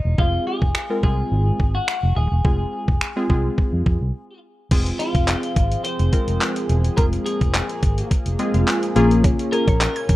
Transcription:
Already playing: clean electric guitar D#4
0.05 fingered electric bass E1
0.18 fingered electric bass F1, synth keys G#3 C4 F4 G#4, clean electric guitar F4, kick
0.47 clean electric guitar G#4
0.62 fingered electric bass F1, kick
0.75 finger snap
0.90 synth keys G#3 C4 F4 A#4
1.03 fingered electric bass C2, synth keys G#3 C4 F4 G#4, clean electric guitar G#4, kick
1.32 fingered electric bass G#1
1.60 fingered electric bass G#1, kick
1.75 clean electric guitar F#4
1.88 finger snap
2.03 fingered electric bass F1
2.16 fingered electric bass D#1, clean electric guitar G#4
2.31 fingered electric bass E1
2.45 fingered electric bass F1, synth keys G#3 C4 F4 G#4, kick
2.88 fingered electric bass F1, kick
3.01 finger snap
3.16 synth keys G#3 C4 F4 G#4
3.30 fingered electric bass C2, synth keys G#3 C4 F4 G#4, kick
3.58 kick
3.73 fingered electric bass F2
3.86 fingered electric bass F2, kick
4.01 fingered electric bass C2
4.71 fingered electric bass F1, analog synth pad F3 C4 G#4, synth keys G#3 C4 F4 G#4, kick, closed hi-hat, crash
4.86 closed hi-hat
4.99 clean electric guitar F4, closed hi-hat
5.15 fingered electric bass F1, kick, closed hi-hat
5.28 clap, closed hi-hat
5.43 closed hi-hat
5.56 fingered electric bass G#1, kick, closed hi-hat
5.72 closed hi-hat
5.84 clean electric guitar C5, closed hi-hat
5.99 fingered electric bass F1, closed hi-hat
6.13 synth keys G#3 C4 F4 A#4, kick, closed hi-hat
6.28 fingered electric bass F1, closed hi-hat
6.41 clap, closed hi-hat
6.56 closed hi-hat
6.69 fingered electric bass E1, closed hi-hat
6.84 closed hi-hat
6.97 fingered electric bass F1, synth keys G#3 C4 F4 G#4, analog synth pad A#3, clean electric guitar A#4, kick, closed hi-hat
7.13 closed hi-hat
7.26 clean electric guitar G#4, closed hi-hat
7.41 fingered electric bass F1, kick, closed hi-hat
7.54 clap, closed hi-hat
7.69 closed hi-hat
7.83 fingered electric bass G#1, kick, closed hi-hat
7.98 closed hi-hat
8.11 kick, closed hi-hat
8.26 fingered electric bass F1, closed hi-hat
8.39 synth keys G#3 C4 F4 G#4 D#5, closed hi-hat
8.54 fingered electric bass F1, synth keys F5, closed hi-hat
8.68 synth keys G#5, clap, closed hi-hat
8.83 closed hi-hat
8.96 fingered electric bass A#1, synth keys A#3 C#4 F4 G#4 A#5, analog synth pad C#4, closed hi-hat
9.11 closed hi-hat
9.24 synth arpeggio sound C#3, kick, closed hi-hat
9.39 closed hi-hat
9.52 synth arpeggio sound G#4, clean electric guitar A#4, closed hi-hat
9.67 fingered electric bass A#1, synth arpeggio sound C#5, kick, closed hi-hat
9.81 synth arpeggio sound A#5, clap, closed hi-hat
9.96 synth arpeggio sound G#6, closed hi-hat
10.09 fingered electric bass A#1, synth arpeggio sound C#3, kick, closed hi-hat

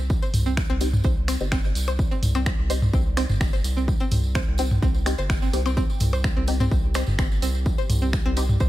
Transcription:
Already playing: analog synth bass C2, ambient pad C4 G4
0.00 ambient pad D5
0.10 kick, tambourine
0.22 synth pluck C5, tambourine
0.34 analog synth bass C2, mid tom, open hi-hat, tambourine
0.46 synth pluck C4, tambourine
0.57 finger snap, kick, tambourine
0.70 analog synth bass C2, synth pluck C4
0.81 synth stab C4 D#4 G4, open hi-hat, tambourine
0.93 mid tom, tambourine
1.04 analog synth bass C2, synth pluck C5, kick, tambourine
1.28 synth pluck C4, finger snap, open hi-hat, tambourine, percussion blips
1.40 analog synth bass G1, synth stab C4 D#4 G4, tambourine
1.52 synth pluck C4, finger snap, kick, tambourine
1.64 tambourine
1.75 analog synth bass C2, open hi-hat, tambourine
1.88 synth pluck C5, percussion blips
1.99 kick, tambourine
2.11 synth pluck C4, tambourine
2.23 analog synth bass C2, mid tom, open hi-hat, tambourine
2.35 synth pluck C4, tambourine, percussion blips
2.46 finger snap, kick, tambourine
2.59 analog synth bass C2
2.70 synth stab C4 D#4 G4, synth pluck C5, open hi-hat, tambourine
2.82 mid tom, tambourine
2.93 analog synth bass C2, synth pluck C4, kick, tambourine
3.17 synth pluck C4, synth stab C4 D#4 G4, finger snap, open hi-hat, tambourine, percussion blips
3.29 analog synth bass G1, mid tom, tambourine
3.41 finger snap, kick, tambourine
3.53 synth pluck C5, tambourine
3.64 analog synth bass C2, open hi-hat, tambourine
3.77 synth pluck C4, ambient pad G5, tambourine
3.88 kick, tambourine
4.00 synth pluck C4, tambourine
4.11 analog synth bass C2, mid tom, open hi-hat, tambourine
4.24 tambourine
4.35 synth pluck C5, finger snap, kick, tambourine
4.48 analog synth bass C2
4.58 synth pluck C4, synth stab C4 D#4 G4, open hi-hat, tambourine
4.71 mid tom, tambourine
4.82 analog synth bass C2, synth pluck C4, kick, tambourine
4.94 tambourine
5.06 synth stab C4 D#4 G4, finger snap, open hi-hat, tambourine, percussion blips
5.18 analog synth bass G1, synth pluck C5, tambourine
5.30 finger snap, kick, tambourine
5.42 synth pluck C4, tambourine
5.53 analog synth bass C2, synth stab C4 D#4 G4, open hi-hat, tambourine
5.66 synth pluck C4, tambourine, percussion blips
5.77 synth pluck C4, kick, tambourine
5.90 tambourine
6.00 analog synth bass C2, mid tom, open hi-hat, tambourine
6.13 synth pluck C5, tambourine, percussion blips
6.24 finger snap, kick, tambourine
6.37 analog synth bass C2, synth pluck C4
6.47 synth stab C4 D#4 G4, open hi-hat, tambourine
6.60 synth pluck C4, mid tom, tambourine
6.71 analog synth bass C2, kick, tambourine
6.94 synth stab C4 D#4 G4, synth pluck C5, finger snap, open hi-hat, tambourine, percussion blips
7.07 analog synth bass G1, mid tom, tambourine
7.19 synth pluck C4, finger snap, kick, tambourine
7.32 tambourine
7.42 analog synth bass C2, synth pluck C4, open hi-hat, tambourine
7.55 ambient pad D5, tambourine
7.66 kick, tambourine
7.78 synth pluck C5, tambourine
7.90 analog synth bass C2, mid tom, open hi-hat, tambourine
8.02 synth pluck C4, tambourine
8.13 finger snap, kick, tambourine
8.26 analog synth bass C2, synth pluck C4
8.37 synth stab C4 D#4 G4, open hi-hat, tambourine
8.49 mid tom, tambourine
8.60 analog synth bass C2, synth pluck C5, kick, tambourine

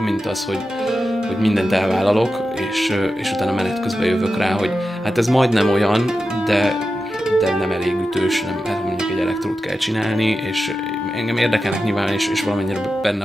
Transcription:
Already playing: oud E4, clarinet E4
0.17 clarinet D4, oud D4
0.53 clarinet C4, oud C4
0.60 oud D4
0.68 clarinet C4, oud C4
0.79 oud A3
0.87 oud A#3, clarinet A#3
1.23 oud A3
1.55 clarinet G3, oud G3
1.83 oud A3
1.87 clarinet A#3, oud A#3
1.94 clarinet C4
2.02 clarinet A#3
2.25 clarinet C4, oud C4
2.57 clarinet E4, oud E4
2.88 clarinet D4, oud D4
3.16 clarinet D4
3.22 clarinet C4, oud C4
3.55 clarinet A#3, oud A#3
3.91 clarinet A3, oud A3
4.17 clarinet A3
4.26 oud G3, clarinet G3
4.59 clarinet F3, oud F3
5.27 oud F4
5.52 oud A4
5.59 clarinet G4, oud G4
5.93 clarinet F4, oud F4
5.99 clarinet F4, oud G4
6.06 clarinet F4, oud F4
6.20 oud F4, clarinet F4
6.26 clarinet E4, oud E4
6.60 clarinet D4, oud D4
6.81 oud F4
7.10 clarinet A4, oud A4
7.19 clarinet A4, oud A#4
7.26 oud A4
7.44 clarinet G4, oud G4
7.78 clarinet F4
7.82 oud F4
8.12 clarinet E4
8.17 oud E4
8.28 clarinet D4
8.33 oud D4, clarinet E4
8.44 clarinet D4
8.57 clarinet G4
8.63 clarinet F4, oud F4
8.98 clarinet E4, oud E4
9.69 oud E4
9.95 clarinet E4
10.00 clarinet D4, oud D4
11.37 clarinet D4, oud D4
11.63 clarinet G4, oud G4
11.71 clarinet F4, oud F4, riq
12.04 oud E4, clarinet F4
12.15 clarinet E4
12.36 clarinet D4, riq
12.42 oud D4
12.71 clarinet C4, riq
12.76 oud C4

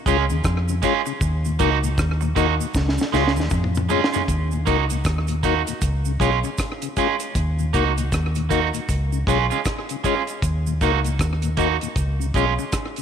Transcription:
0.06 fingered electric bass C#2, clean electric guitar G#3 C#4 F4, tonewheel organ G#3 C#4 F4, kick, closed hi-hat, cabasa
0.30 fingered electric bass D#2, tonewheel organ C#3, cabasa
0.44 fingered electric bass F2, kick, cross-stick, cabasa
0.68 tonewheel organ C#3, cabasa
0.82 clean electric guitar G#3 C#4 F4, tonewheel organ G#3 C#4 F4, kick, closed hi-hat, cabasa
1.06 tonewheel organ C#3, muted clean electric guitar stroke, cabasa
1.21 fingered electric bass D#2, kick, cabasa
1.45 tonewheel organ D#2 A#2, cabasa
1.59 fingered electric bass C#2, clean electric guitar A#3 D#4 F#4, tonewheel organ A#3 D#4 F#4, kick, closed hi-hat, cabasa
1.83 tonewheel organ D#2 A#2, cabasa
1.98 fingered electric bass D#2, kick, cross-stick, cabasa
2.21 tonewheel organ D#2 A#2, muted clean electric guitar stroke, cabasa
2.35 fingered electric bass D#2, clean electric guitar A#3 D#4 F#4, tonewheel organ A#3 D#4 F#4, kick, cross-stick, closed hi-hat, cabasa
2.60 tonewheel organ D#2 A#2, cabasa
2.74 fingered electric bass C#2, kick, snare, cabasa
2.89 snare
2.98 tonewheel organ C#3, snare, cabasa
3.12 fingered electric bass C#2, clean electric guitar G#3 C#4 F4, tonewheel organ G#3 C#4 F4, snare, cabasa
3.28 snare
3.36 fingered electric bass D#2, tonewheel organ C#3, snare, cabasa
3.50 fingered electric bass F2, kick, mid tom, cabasa
3.64 mid tom
3.75 tonewheel organ C#3, mid tom, cabasa
3.89 clean electric guitar G#3 C#4 F4, tonewheel organ G#3 C#4 F4, floor tom, cabasa
4.04 snare
4.12 tonewheel organ C#3, clean electric guitar G#3 C#4 F4, floor tom, cabasa
4.28 fingered electric bass D#2, kick, closed hi-hat, cabasa
4.51 tonewheel organ D#2 A#2, cabasa
4.66 fingered electric bass C#2, clean electric guitar A#3 D#4 F#4, tonewheel organ A#3 D#4 F#4, kick, closed hi-hat, cabasa
4.90 tonewheel organ D#2 A#2, closed hi-hat, cabasa
5.04 fingered electric bass D#2, kick, cross-stick, closed hi-hat, cabasa
5.27 tonewheel organ D#2 A#2, closed hi-hat, cabasa
5.43 clean electric guitar A#3 D#4 F#4, tonewheel organ A#3 D#4 F#4, kick, closed hi-hat, cabasa
5.67 tonewheel organ D#2 A#2, closed hi-hat, cabasa
5.81 fingered electric bass C#2, kick, closed hi-hat, cabasa
6.05 tonewheel organ C#3, cabasa
6.20 fingered electric bass B1, clean electric guitar G#3 C#4 F4, tonewheel organ G#3 C#4 F4, kick, closed hi-hat, cabasa
6.44 tonewheel organ C#3, muted clean electric guitar stroke, cabasa
6.58 kick, cross-stick, closed hi-hat, cabasa
6.82 tonewheel organ C#3, closed hi-hat, cabasa
6.97 tonewheel organ G#3 C#4 F4, clean electric guitar G#3 C#4 F4, kick, closed hi-hat, cabasa
7.20 closed hi-hat, cabasa
7.35 fingered electric bass D#2, kick, closed hi-hat, cabasa
7.59 tonewheel organ D#2 A#2, cabasa
7.73 fingered electric bass C#2, clean electric guitar A#3 D#4 F#4, tonewheel organ A#3 D#4 F#4, kick, closed hi-hat, cabasa
7.98 tonewheel organ D#2 A#2, closed hi-hat, cabasa
8.12 fingered electric bass D#2, kick, cross-stick, closed hi-hat, cabasa
8.35 tonewheel organ D#2 A#2, closed hi-hat, cabasa
8.49 clean electric guitar A#3 D#4 F#4, tonewheel organ A#3 D#4 F#4, kick, closed hi-hat, cabasa
8.74 tonewheel organ D#2 A#2, closed hi-hat, cabasa
8.89 fingered electric bass C#2, kick, closed hi-hat, cabasa
9.12 tonewheel organ C#3, cabasa
9.27 fingered electric bass B1, clean electric guitar G#3 C#4 F4, tonewheel organ G#3 C#4 F4, kick, closed hi-hat, cabasa
9.50 tonewheel organ C#3, clean electric guitar G#3 C#4 F4, cabasa
9.65 kick, cross-stick, closed hi-hat, cabasa
9.89 tonewheel organ C#3, closed hi-hat, cabasa
10.04 clean electric guitar G#3 C#4 F4, tonewheel organ G#3 C#4 F4, kick, closed hi-hat, cabasa
10.27 closed hi-hat, cabasa
10.42 fingered electric bass D#2, kick, closed hi-hat, cabasa
10.66 tonewheel organ D#2 A#2, cabasa
10.81 fingered electric bass C#2, clean electric guitar A#3 D#4 F#4, tonewheel organ A#3 D#4 F#4, kick, closed hi-hat, cabasa
11.04 tonewheel organ D#2 A#2, closed hi-hat, cabasa
11.19 fingered electric bass D#2, kick, cross-stick, closed hi-hat, cabasa
11.42 tonewheel organ D#2 A#2, closed hi-hat, cabasa
11.57 clean electric guitar A#3 D#4 F#4, tonewheel organ A#3 D#4 F#4, kick, closed hi-hat, cabasa
11.81 tonewheel organ D#2 A#2, closed hi-hat, cabasa
11.96 fingered electric bass C#2, kick, closed hi-hat, cabasa
12.20 tonewheel organ C#3, cabasa
12.34 fingered electric bass B1, clean electric guitar G#3 C#4 F4, tonewheel organ G#3 C#4 F4, kick, closed hi-hat, cabasa
12.59 tonewheel organ C#3, muted clean electric guitar stroke, cabasa
12.72 kick, cross-stick, closed hi-hat, cabasa
12.96 tonewheel organ C#3, closed hi-hat, cabasa

